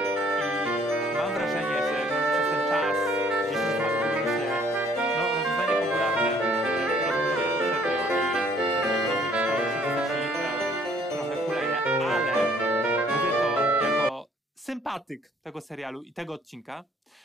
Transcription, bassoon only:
0, 0, Header, 1, 2, 480
1, 0, Start_track
1, 0, Key_signature, -2, "minor"
1, 0, Tempo, 480769
1, 1370, Time_signature, 6, 3, 24, 8
1, 5676, Key_signature, -1, "minor"
1, 8078, Tempo, 502513
1, 11438, Tempo, 487805
1, 13882, End_track
2, 0, Start_track
2, 0, Title_t, "Bassoon"
2, 0, Program_c, 0, 70
2, 0, Note_on_c, 0, 43, 56
2, 605, Note_off_c, 0, 43, 0
2, 641, Note_on_c, 0, 46, 55
2, 1369, Note_on_c, 0, 38, 54
2, 1384, Note_off_c, 0, 46, 0
2, 2087, Note_off_c, 0, 38, 0
2, 2093, Note_on_c, 0, 50, 53
2, 2796, Note_off_c, 0, 50, 0
2, 2815, Note_on_c, 0, 43, 56
2, 3518, Note_off_c, 0, 43, 0
2, 3531, Note_on_c, 0, 45, 57
2, 4232, Note_off_c, 0, 45, 0
2, 4245, Note_on_c, 0, 46, 64
2, 4947, Note_off_c, 0, 46, 0
2, 4961, Note_on_c, 0, 58, 58
2, 5661, Note_off_c, 0, 58, 0
2, 5666, Note_on_c, 0, 43, 60
2, 5908, Note_on_c, 0, 45, 59
2, 5923, Note_off_c, 0, 43, 0
2, 6141, Note_off_c, 0, 45, 0
2, 6147, Note_on_c, 0, 46, 55
2, 6257, Note_off_c, 0, 46, 0
2, 6387, Note_on_c, 0, 45, 63
2, 6628, Note_on_c, 0, 41, 63
2, 6643, Note_off_c, 0, 45, 0
2, 6870, Note_off_c, 0, 41, 0
2, 6876, Note_on_c, 0, 40, 60
2, 7106, Note_off_c, 0, 40, 0
2, 7112, Note_on_c, 0, 38, 60
2, 7345, Note_off_c, 0, 38, 0
2, 7351, Note_on_c, 0, 40, 65
2, 7576, Note_off_c, 0, 40, 0
2, 7582, Note_on_c, 0, 41, 58
2, 7694, Note_off_c, 0, 41, 0
2, 7827, Note_on_c, 0, 40, 63
2, 7939, Note_off_c, 0, 40, 0
2, 8071, Note_on_c, 0, 41, 62
2, 8178, Note_off_c, 0, 41, 0
2, 8308, Note_on_c, 0, 43, 61
2, 8533, Note_off_c, 0, 43, 0
2, 8539, Note_on_c, 0, 41, 67
2, 8769, Note_off_c, 0, 41, 0
2, 8775, Note_on_c, 0, 45, 58
2, 9011, Note_off_c, 0, 45, 0
2, 9019, Note_on_c, 0, 43, 60
2, 9126, Note_off_c, 0, 43, 0
2, 9257, Note_on_c, 0, 45, 61
2, 9489, Note_off_c, 0, 45, 0
2, 9495, Note_on_c, 0, 46, 57
2, 9605, Note_off_c, 0, 46, 0
2, 9739, Note_on_c, 0, 49, 55
2, 9979, Note_off_c, 0, 49, 0
2, 9984, Note_on_c, 0, 50, 57
2, 10223, Note_off_c, 0, 50, 0
2, 10228, Note_on_c, 0, 52, 54
2, 10337, Note_off_c, 0, 52, 0
2, 10474, Note_on_c, 0, 55, 55
2, 10583, Note_off_c, 0, 55, 0
2, 10708, Note_on_c, 0, 53, 55
2, 10950, Note_off_c, 0, 53, 0
2, 10957, Note_on_c, 0, 50, 57
2, 11197, Note_off_c, 0, 50, 0
2, 11202, Note_on_c, 0, 52, 55
2, 11435, Note_off_c, 0, 52, 0
2, 11440, Note_on_c, 0, 50, 61
2, 11548, Note_off_c, 0, 50, 0
2, 11677, Note_on_c, 0, 48, 60
2, 11916, Note_off_c, 0, 48, 0
2, 11924, Note_on_c, 0, 46, 59
2, 12033, Note_off_c, 0, 46, 0
2, 12166, Note_on_c, 0, 43, 64
2, 12274, Note_off_c, 0, 43, 0
2, 12408, Note_on_c, 0, 45, 60
2, 12633, Note_off_c, 0, 45, 0
2, 12638, Note_on_c, 0, 46, 62
2, 12876, Note_off_c, 0, 46, 0
2, 12882, Note_on_c, 0, 49, 66
2, 12990, Note_off_c, 0, 49, 0
2, 13118, Note_on_c, 0, 46, 67
2, 13361, Note_on_c, 0, 49, 61
2, 13375, Note_off_c, 0, 46, 0
2, 13589, Note_off_c, 0, 49, 0
2, 13595, Note_on_c, 0, 50, 66
2, 13837, Note_on_c, 0, 48, 67
2, 13852, Note_off_c, 0, 50, 0
2, 13882, Note_off_c, 0, 48, 0
2, 13882, End_track
0, 0, End_of_file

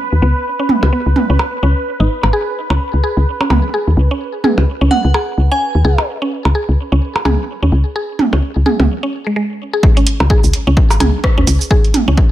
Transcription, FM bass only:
0, 0, Header, 1, 2, 480
1, 0, Start_track
1, 0, Tempo, 468750
1, 468, Time_signature, 4, 2, 24, 8
1, 12610, End_track
2, 0, Start_track
2, 0, Title_t, "FM bass"
2, 0, Program_c, 0, 39
2, 127, Note_on_c, 0, 39, 75
2, 208, Note_off_c, 0, 39, 0
2, 227, Note_on_c, 0, 37, 95
2, 341, Note_off_c, 0, 37, 0
2, 848, Note_on_c, 0, 37, 86
2, 928, Note_off_c, 0, 37, 0
2, 1088, Note_on_c, 0, 37, 74
2, 1168, Note_off_c, 0, 37, 0
2, 1328, Note_on_c, 0, 37, 90
2, 1408, Note_off_c, 0, 37, 0
2, 1667, Note_on_c, 0, 37, 82
2, 1781, Note_off_c, 0, 37, 0
2, 2046, Note_on_c, 0, 32, 97
2, 2128, Note_off_c, 0, 32, 0
2, 2287, Note_on_c, 0, 32, 78
2, 2368, Note_off_c, 0, 32, 0
2, 2766, Note_on_c, 0, 37, 91
2, 2848, Note_off_c, 0, 37, 0
2, 3007, Note_on_c, 0, 37, 74
2, 3088, Note_off_c, 0, 37, 0
2, 3246, Note_on_c, 0, 37, 90
2, 3327, Note_off_c, 0, 37, 0
2, 3586, Note_on_c, 0, 37, 82
2, 3700, Note_off_c, 0, 37, 0
2, 3968, Note_on_c, 0, 39, 75
2, 4048, Note_off_c, 0, 39, 0
2, 4066, Note_on_c, 0, 37, 91
2, 4180, Note_off_c, 0, 37, 0
2, 4688, Note_on_c, 0, 37, 93
2, 4768, Note_off_c, 0, 37, 0
2, 4928, Note_on_c, 0, 37, 78
2, 5008, Note_off_c, 0, 37, 0
2, 5167, Note_on_c, 0, 37, 97
2, 5248, Note_off_c, 0, 37, 0
2, 5507, Note_on_c, 0, 37, 84
2, 5621, Note_off_c, 0, 37, 0
2, 5888, Note_on_c, 0, 39, 80
2, 5968, Note_off_c, 0, 39, 0
2, 5987, Note_on_c, 0, 37, 97
2, 6101, Note_off_c, 0, 37, 0
2, 6608, Note_on_c, 0, 37, 88
2, 6688, Note_off_c, 0, 37, 0
2, 6848, Note_on_c, 0, 37, 77
2, 6928, Note_off_c, 0, 37, 0
2, 7087, Note_on_c, 0, 37, 94
2, 7168, Note_off_c, 0, 37, 0
2, 7427, Note_on_c, 0, 37, 84
2, 7541, Note_off_c, 0, 37, 0
2, 7808, Note_on_c, 0, 39, 76
2, 7888, Note_off_c, 0, 39, 0
2, 7908, Note_on_c, 0, 37, 99
2, 8021, Note_off_c, 0, 37, 0
2, 8529, Note_on_c, 0, 37, 91
2, 8609, Note_off_c, 0, 37, 0
2, 8768, Note_on_c, 0, 37, 76
2, 8848, Note_off_c, 0, 37, 0
2, 9008, Note_on_c, 0, 37, 92
2, 9088, Note_off_c, 0, 37, 0
2, 10448, Note_on_c, 0, 37, 97
2, 10528, Note_off_c, 0, 37, 0
2, 10688, Note_on_c, 0, 37, 83
2, 10768, Note_off_c, 0, 37, 0
2, 10927, Note_on_c, 0, 37, 98
2, 11008, Note_off_c, 0, 37, 0
2, 11267, Note_on_c, 0, 37, 92
2, 11381, Note_off_c, 0, 37, 0
2, 11648, Note_on_c, 0, 39, 79
2, 11728, Note_off_c, 0, 39, 0
2, 11748, Note_on_c, 0, 37, 101
2, 11861, Note_off_c, 0, 37, 0
2, 12369, Note_on_c, 0, 37, 96
2, 12449, Note_off_c, 0, 37, 0
2, 12610, End_track
0, 0, End_of_file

